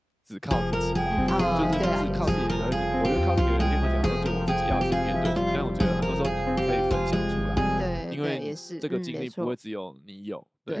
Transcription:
0.51 808-style bass F1, grand piano F3, analog synth pad F3 C4 F4 G5, steel-string acoustic guitar G#4
0.73 steel-string acoustic guitar A#4
0.95 steel-string acoustic guitar G#4, flute G5
1.17 808-style bass F1, grand piano C4
1.28 steel-string acoustic guitar G4
1.39 grand piano F4, steel-string acoustic guitar G#4, flute F5
1.61 grand piano F3, flute E5
1.72 steel-string acoustic guitar E4
1.83 grand piano G3, steel-string acoustic guitar F4
2.05 808-style bass G1
2.27 808-style bass F1, grand piano F3, steel-string acoustic guitar G#4
2.49 steel-string acoustic guitar A#4
2.72 steel-string acoustic guitar G#4, flute F5
2.94 grand piano C4
3.05 steel-string acoustic guitar G4
3.16 808-style bass F2, grand piano F4, flute G5
3.37 808-style bass C2, grand piano F3, steel-string acoustic guitar F4, flute F5
3.60 grand piano G#3, steel-string acoustic guitar G#4, flute G5
3.82 flute E5
4.04 808-style bass F1, grand piano F3, steel-string acoustic guitar G#4
4.26 steel-string acoustic guitar A#4
4.48 steel-string acoustic guitar G#4, flute G5
4.70 808-style bass F1, grand piano C4
4.81 steel-string acoustic guitar G4
4.92 grand piano F4, steel-string acoustic guitar G#4, flute F5
5.14 grand piano F3, flute E5
5.25 steel-string acoustic guitar E4
5.36 grand piano G3, steel-string acoustic guitar F4
5.80 808-style bass F1, grand piano F3, steel-string acoustic guitar G#4
6.02 steel-string acoustic guitar A#4
6.24 steel-string acoustic guitar G#4, flute F5
6.47 grand piano C4
6.57 steel-string acoustic guitar G4
6.68 grand piano F4, flute G5
6.91 808-style bass F1, grand piano F3, steel-string acoustic guitar F4, flute G#5
7.13 grand piano G#3, steel-string acoustic guitar G#4
7.35 808-style bass G#1
7.57 808-style bass F1, analog synth pad F3 C4 G4 G#4, grand piano F3 G3 G#3 C4, steel-string acoustic guitar G#4, flute G#5

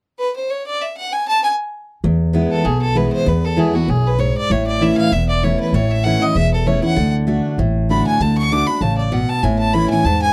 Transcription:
0.19 fiddle B4
0.36 fiddle C5
0.50 fiddle C#5
0.67 fiddle D5
0.81 fiddle E5
0.97 fiddle F#5
1.12 fiddle G#5
1.28 fiddle A5
1.44 fiddle G#5
2.04 upright bass E2, steel-string acoustic guitar E2
2.33 steel-string acoustic guitar E3 G#3 B3 E4
2.51 fiddle A4
2.65 upright bass B1, steel-string acoustic guitar B2, fiddle G#4
2.81 fiddle A4
2.95 steel-string acoustic guitar E3 G#3 B3 E4, fiddle B4
3.12 fiddle C5
3.26 steel-string acoustic guitar E2, upright bass E2, fiddle B4
3.44 fiddle A4
3.57 steel-string acoustic guitar E3 G#3 B3 E4, fiddle G#4
3.73 steel-string acoustic guitar B3 E4, fiddle F#4
3.88 upright bass B1, steel-string acoustic guitar F#2, fiddle G#4
4.06 fiddle B4
4.19 steel-string acoustic guitar G#2, fiddle C#5
4.37 fiddle D5
4.50 upright bass A1, steel-string acoustic guitar A2, fiddle C#5
4.67 fiddle D5
4.81 steel-string acoustic guitar E3 A3 C#4 E4, fiddle E5
4.97 fiddle F5
5.12 upright bass E1, steel-string acoustic guitar E2, fiddle E5
5.29 fiddle D5
5.43 steel-string acoustic guitar E3 A3 C#4 E4, fiddle C#5
5.60 fiddle B4
5.73 upright bass A1, steel-string acoustic guitar A2, fiddle C#5
5.91 fiddle E5
6.04 steel-string acoustic guitar E3 A3 C#4 E4, fiddle F#5
6.20 steel-string acoustic guitar C#4 E4, fiddle D#5
6.34 upright bass E1, steel-string acoustic guitar E2, fiddle E5
6.54 fiddle A4
6.66 steel-string acoustic guitar E3 A3 C#4 E4, fiddle C#5
6.83 steel-string acoustic guitar C#4 E4, fiddle F#5
6.96 upright bass D2, steel-string acoustic guitar D3
7.27 steel-string acoustic guitar D3 A3 D4 F#4
7.58 upright bass A1, steel-string acoustic guitar A2
7.89 steel-string acoustic guitar D3 A3 D4 F#4, fiddle B5
8.07 fiddle G#5
8.20 upright bass D2, steel-string acoustic guitar D3, fiddle A5
8.37 fiddle C#6
8.52 steel-string acoustic guitar D3 A3 D4 F#4, fiddle D6
8.67 steel-string acoustic guitar D4 F#4, fiddle B5
8.81 upright bass A1, steel-string acoustic guitar C#3, fiddle A5
8.97 fiddle D5
9.12 steel-string acoustic guitar B2, fiddle F#5
9.29 fiddle A5
9.43 upright bass A1, steel-string acoustic guitar A2, fiddle G#5
9.59 fiddle A5
9.73 steel-string acoustic guitar E3 A3 C#4 E4, fiddle B5
9.90 steel-string acoustic guitar C#4 E4, fiddle G#5
10.04 upright bass E2, steel-string acoustic guitar G#2, fiddle A5
10.22 fiddle G#5

